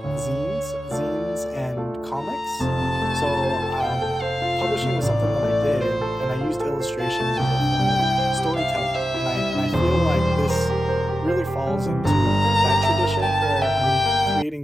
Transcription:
0.04 D2 C#5
0.91 A3 F4 A4 D5
1.77 A3 F4 A4
2.18 A#5
2.60 F1 F2 A5
2.81 C3
3.02 A3
3.22 F4
3.42 C5
3.63 A4
3.80 F5 G5
4.02 A4
4.21 C5 F5
4.42 F4
4.62 A3
4.82 C3
5.02 A1 D5
5.22 A2
5.43 A3
5.62 F4
5.81 C5
6.01 A4
6.20 C5
6.41 F4
6.60 A4
6.80 C5
7.00 F4 A5
7.20 A3
7.38 C2 G5
7.59 G2
7.79 G3
7.99 E4
8.18 C5
8.38 G4
8.56 E5 F5
8.76 G4
8.94 C5 E5
9.14 E4
9.35 G3
9.54 G2
9.73 E1 E2 C5
9.94 E3
10.12 G3
10.31 G4
10.50 A#4 C5
10.69 G4
10.89 C5
11.09 G4
11.28 C5
11.47 G4
11.67 G3
11.86 E3
12.05 G1 G2 A#5
12.25 G3
12.44 A#3
12.65 G4
12.83 E5
13.03 A#4
13.22 G5 A5
13.42 A#4
13.62 E5 G5
13.83 G4
14.06 A#3
14.26 G3

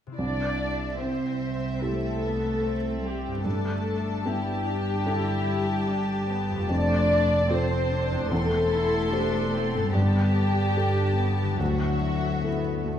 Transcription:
0.07 C3 C4
0.12 E4 G4
0.17 C2 D4 D5 E5
1.00 C4 C5
1.82 A3 C4 E4 G4 A4
2.22 B3
2.65 C4
3.04 G3 G4
3.27 G2
3.32 B3
3.36 D4
3.41 A4 A5
3.45 G1 G2 A3 D4 A4
4.26 G3 B3 E4 G4
4.66 D4
5.05 D4 E4 A4
5.86 D4
6.28 B3
6.50 F2
6.55 C4
6.59 F4
6.64 A4
6.68 F1 F2 A3 D4 D5
7.49 C4 F4 A4 C5
7.91 D4
8.11 E2
8.16 C4
8.21 G4
8.25 C5
8.30 E1 E2 A3 C4 A4 C6
8.72 E4
9.11 D4 G4 C5
9.53 C4
9.75 G2
9.79 B3
9.84 G4
9.88 A4
9.93 G1 G2 G3 B3 G4 A5
10.76 D4 G4 A4
11.17 B3
11.41 D3
11.46 D4
11.50 E4
11.55 A4
11.59 D2 F#3 A3 F#4 E5
12.43 B3 E4 A4
12.84 A3

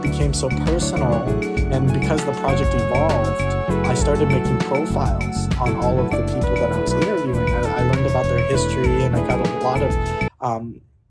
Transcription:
Already playing: F#3 D4 E4 B4 F#5 C#6 F#6
0.05 D2, claves, shaker
0.21 kick, closed hi-hat, shaker
0.36 closed hi-hat, shaker
0.51 D2, closed hi-hat, claves
0.66 kick, snare, shaker
0.79 F#3 D4 E4 C#5, closed hi-hat, shaker
0.96 D2, closed hi-hat, claves, shaker
1.09 F#3 D4 E4 C#5, closed hi-hat
1.24 A1 F#3 A3 E4 G#4, shaker
1.42 closed hi-hat, claves, shaker
1.56 F#1 A3 G#5 E6, kick, closed hi-hat, claves, shaker
1.73 closed hi-hat
1.84 F#3 A3 E4, shaker
1.90 G#5
2.02 C#2, closed hi-hat, claves, shaker
2.17 A4, snare, closed hi-hat, shaker
2.33 closed hi-hat
2.48 F#1 C#5, claves, shaker
2.63 kick, closed hi-hat, shaker
2.79 closed hi-hat, shaker
2.93 F#1, closed hi-hat, claves
3.09 C#5, snare, shaker
3.24 closed hi-hat, shaker
3.39 F#1, closed hi-hat, claves, shaker
3.68 F#1 F#3 A3 E4 G#4 B4, shaker
3.84 closed hi-hat, claves, shaker
3.99 F#1 A4 A5, kick, closed hi-hat, shaker
4.15 closed hi-hat
4.27 F#3 A3, claves
4.31 E4 F#4, shaker
4.45 C#2, closed hi-hat, shaker
4.60 snare, closed hi-hat, shaker
4.75 closed hi-hat, claves
4.90 F#1, shaker
5.05 kick, closed hi-hat, shaker
5.21 closed hi-hat, claves, shaker
5.36 F#1, closed hi-hat
5.51 kick, snare, shaker
5.65 F#3 A3 E4 A4, closed hi-hat, claves, shaker
5.81 F#1, closed hi-hat, shaker
5.96 F#3 A3 E4 B4
6.11 F#1 A3 D4 E4 D5, claves, shaker
6.27 closed hi-hat, shaker
6.41 E1 B4 E5, kick, closed hi-hat, shaker
6.56 closed hi-hat, claves
6.70 A3 D4, shaker
6.74 E4 B4
6.86 B1 B4, closed hi-hat, shaker
7.02 snare, closed hi-hat, claves, shaker
7.17 closed hi-hat
7.27 C#5
7.33 E1 B4, shaker
7.47 kick, closed hi-hat, claves, shaker
7.63 A4, closed hi-hat, shaker
7.78 E1, closed hi-hat
7.93 C#5, snare, claves, shaker
8.08 closed hi-hat, shaker
8.23 E1, closed hi-hat, shaker
8.38 claves
8.52 E1 A3 D4 E4 B4, shaker
8.68 closed hi-hat, shaker
8.84 E1 A4, kick, closed hi-hat, claves, shaker
9.00 closed hi-hat
9.09 A3 A4
9.13 D4 E4 G#4, shaker
9.17 B4
9.30 B1, closed hi-hat, claves, shaker
9.45 snare, closed hi-hat, shaker
9.60 closed hi-hat
9.75 E1 A4, claves, shaker
9.90 kick, closed hi-hat, shaker
10.05 closed hi-hat, shaker
10.21 B1, closed hi-hat, claves

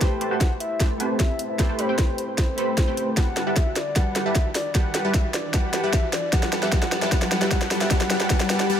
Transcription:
Already playing: riser
0.00 A3 E4 G4 B4 C5 G5 A5, kick, snare, closed hi-hat
0.21 A3 G4 B4 C5 A5, closed hi-hat
0.29 A3 E4 G4 B4 C5 F#5 A5
0.33 C5
0.41 kick, snare, closed hi-hat
0.60 E5, closed hi-hat
0.80 A3 G4 B4 C5 A5, kick, snare, closed hi-hat
0.98 A3 C4 E4 G4 B4 C5 A5 B5, closed hi-hat
1.20 E5, kick, snare, closed hi-hat
1.39 closed hi-hat
1.50 E5
1.58 A3 E4 G4 B4 C5 A5, kick, snare, closed hi-hat
1.69 A3 G4 B4 C5 A5
1.79 A3 G4 B4 C5 B5, closed hi-hat
1.87 A3 C4 E4 G4 B4 C5 G5 B5
1.98 kick, snare, closed hi-hat
2.09 C5
2.18 closed hi-hat
2.28 C5
2.38 kick, snare, closed hi-hat
2.56 A3 E4 G4 A4 B4 C5 B5, closed hi-hat
2.77 kick, snare, closed hi-hat
2.88 A3 G4 B4 C5 G5
2.97 closed hi-hat
3.17 G3 G4 B4 F#5 A5, kick, snare, closed hi-hat
3.37 G3 G4 A4 B4 F#5 A5, snare, closed hi-hat
3.47 G3 G4 B4 E5 F#5 A5
3.56 kick, snare, closed hi-hat
3.66 F#4
3.76 B4 D5, snare, closed hi-hat
3.96 G3 G4 B4 F#5 A5, kick, snare, closed hi-hat
4.16 G3 G4 A4 B4 F#5 A5, snare, closed hi-hat
4.26 G3 G4 B4 E5 F#5 A5
4.35 kick, snare, closed hi-hat
4.45 F#4
4.55 B4 D5, snare, open hi-hat
4.75 G3 G4 B4 F#5 A5, kick, snare, closed hi-hat
4.94 G3 G4 A4 B4 F#5 A5, snare, closed hi-hat
5.04 G3 G4 B4 E5 F#5 A5
5.14 kick, snare, closed hi-hat
5.24 F#4
5.34 B4 D5, snare, closed hi-hat
5.54 G3 G4 B4 F#5 A5, kick, snare, closed hi-hat
5.73 G3 G4 A4 B4 F#5 A5, snare, closed hi-hat
5.83 G3 G4 B4 E5 F#5 A5
5.93 kick, snare, closed hi-hat
6.03 F#4
6.13 B4 D5, snare, open hi-hat
6.33 G3 G4 B4 F#5 A5, kick, snare, closed hi-hat
6.43 snare
6.52 G3 G4 A4 B4 F#5 A5, snare, closed hi-hat
6.62 G3 G4 B4 E5 F#5 A5, snare
6.72 G3 B4 F#5, kick, snare, closed hi-hat
6.82 snare
6.92 G3 G4 A4 B4 F#5 A5, snare, closed hi-hat
7.02 G3 G4 B4 E5 F#5 A5, snare
7.12 G3 G4 B4 F#5 A5, kick, snare, closed hi-hat
7.22 snare
7.31 G3 G4 A4 B4 F#5 A5, snare, closed hi-hat
7.41 G3 G4 B4 E5 F#5 A5, snare
7.51 G3 G4 B4 F#5, kick, snare, closed hi-hat
7.61 snare
7.71 G3 G4 A4 B4 F#5 A5, snare, open hi-hat
7.81 G3 G4 B4 E5 F#5 A5, snare
7.91 G4 B4 F#5, kick, snare, closed hi-hat
8.01 snare
8.10 G3 G4 B4 F#5 A5, snare, closed hi-hat
8.20 snare
8.30 G3 G4 B4 F#5 A5, kick, snare, closed hi-hat
8.40 snare
8.50 G3 G4 B4 F#5 A5, snare, closed hi-hat
8.60 snare
8.70 G3 G4 B4 F#5 A5

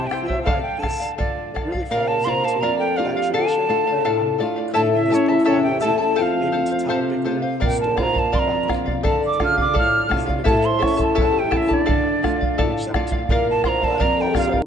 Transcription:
Already playing: C3 E4 G4 C5 G5
0.07 G5
0.11 E4 G4 C5 E5 G5, bombo rim
0.26 E4 C5 E5 G5, bombo low
0.43 D3 A4 D5 F5
0.47 F5, bombo low
0.62 G5
0.80 A4 D5 F5 A5, bombo rim, bombo low
1.00 D5 F5
1.18 F4 A4 D5 F5, bombo low
1.54 A4 D5 F5, bombo rim, bombo low
1.72 D5 F5, bombo low
1.91 A#2 A#4 D5 F5
2.08 A#4 A5
2.25 A#3 D4 F4 A#4 C5 D5 F5 C6
2.29 A#5
2.44 A#4 D5 F5 A5
2.60 F2 A#4 D5 F5 A#5
2.78 A4 G5
2.97 A#3 D4 F4 G4 A#4 D5 F5
3.14 G4 F5
3.18 D5
3.33 D3 A4 D5 F5 A5
3.69 A3 D4 F4 A4 D5 F5
3.87 D5 F5
4.05 A2 A4 D5 F5
4.38 A3 D4 F4 A4 D5 F5
4.56 D5 F5
4.74 A2 E4 A4 C#5 E5 A5
4.95 E4 E5
5.10 A3 C#4 E4 A4 C#5 E5 A5
5.28 E4 A4 E5 A5
5.45 E2 C#4 E4 A4 C#5 E5 A5
5.63 G4 G5
5.81 A3 E4 A4 E5 A5
5.85 C#4 E4
5.98 E4 A4 A5
6.16 F2 F4 A4 C5 F5 G5
6.22 F5
6.52 A3 C4 F4 A4 C5 F5
6.70 C5 F5
6.88 C3 A4 C5 F5
7.24 A3 C4 F4 A4 C5 F5
7.42 C5 F5
7.60 A#2 A#4 D5 F5, bombo low
7.65 G5
7.79 A#4 A5
7.96 A#3 D4 F4 A#4 C5 D5 F5, bombo rim, bombo low
8.01 A#5
8.12 A#4 D5 F5, bombo low
8.19 A5
8.32 F2 A#4 D5 F5 C6, bombo low
8.39 A#5
8.68 A#3 D4 F4 A#4 D5 F5, bombo rim, bombo low
8.86 D5 F5, bombo low
9.03 D3 A4 D5 F5, bombo low
9.08 A5
9.21 D5
9.26 D6
9.39 A3 D4 F4 A4 D5 F5, bombo rim, bombo low
9.44 F6
9.57 D5 F5 D6, bombo low
9.73 A2 A4 D5 F5, bombo low
9.79 F6
10.09 A3 D4 F4 A4 D5 F5, bombo rim, bombo low
10.26 D5 F5, bombo low
10.44 A2 E4 A4 C#5 E5 A5, bombo low
10.63 C5 C6
10.79 A3 C#4 E4 A4 C#5 E5 A5, bombo rim, bombo low
10.83 C#6
10.97 E4 A4 A5, bombo low
11.02 A5
11.15 E2 E4 A4 C#5 E5 A5, bombo low
11.22 A5
11.32 G4
11.39 G5
11.49 A3 C#4 E4 A4 E5 A5, bombo rim, bombo low
11.57 E5
11.68 D4 E4 A4 A5, bombo low
11.73 D5
11.86 D3 A4 D5 F5, bombo low
12.23 A3 D4 F4 A4 D5 F5, bombo rim, bombo low
12.41 D5 F5, bombo low
12.58 A2 A4 D5 F5, bombo low
12.94 A3 D4 F4 A4 D5 F5, bombo rim, bombo low
13.12 D5 F5, bombo low
13.29 A#2 A#4 D5 F5, bombo low
13.47 A#4 A5
13.64 A#3 D4 F4 A#4 C5 D5 F5 C6, bombo rim, bombo low
13.68 A#5
13.82 A#4 D5 F5 A5, bombo low
13.98 F2 A#4 D5 F5 A#5, bombo low
14.17 A4
14.21 G5
14.33 A#3 D4 F4 G4 A#4 D5 F5, bombo rim, bombo low
14.38 F5
14.51 G4 D5 F5, bombo low
14.56 F5

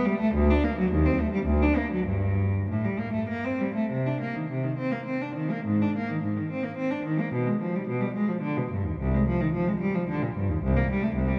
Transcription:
0.05 G3
0.20 A3
0.34 D2
0.50 D4
0.64 A#3
0.79 F#3
0.91 D#2
1.06 C4
1.20 A3
1.33 G3
1.46 D2
1.62 D4
1.77 A#3
1.93 F#3
2.06 G2
2.70 A2
2.84 G3
2.99 A#3
3.13 A3
3.29 A#3
3.44 C4
3.61 G3
3.75 A3
3.91 C3
4.06 D4
4.21 A#3
4.35 D#3
4.50 C3
4.63 D#3
4.78 C4
4.92 A#3
5.06 C4
5.21 D4
5.35 D#3
5.50 A#3
5.65 G#2
5.82 D4
5.96 A#3
6.10 D#3
6.23 G#2
6.37 D#3
6.50 C4
6.64 A#3
6.77 C4
6.91 D4
7.05 D#3
7.20 A#3
7.33 B2
7.47 G#3
7.60 F3
7.76 G3
7.88 B2
8.01 G3
8.14 G#3
8.28 F3
8.41 D3
8.57 B2
8.71 G2
8.84 D#2
8.99 C2
9.14 G#3
9.28 F3
9.41 D#3
9.53 F3
9.68 G#3
9.80 G3
9.95 F3
10.08 D3
10.22 A#2
10.36 G2
10.49 D#2
10.63 C2
10.77 A#3
10.91 G3
11.02 A3
11.15 C2
11.28 G3

